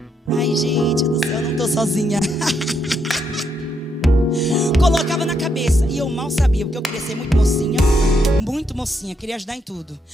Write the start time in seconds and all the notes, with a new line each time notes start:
0.27 D#3 A#3 C#4 F4 F#4
0.32 G#4
0.75 D#3 A#3 C#4 F4 F#4
0.79 G#4
1.23 finger snap
3.11 finger snap
4.02 D#3 A#3 C#4 F4 F#4, kick
4.07 A#4
4.49 D#3 A#3 C#4 F4 F#4
4.54 G#4
4.75 kick
4.97 finger snap
5.68 kick
6.38 kick
6.85 finger snap
7.31 D#3 A#3 C#4 F4 F#4, kick
7.35 G#4
7.77 D#1 D#3 C#4 F4 F#4, kick, closed hi-hat, crash
7.82 G#4
8.02 G#3
8.25 A#1 C#4, closed hi-hat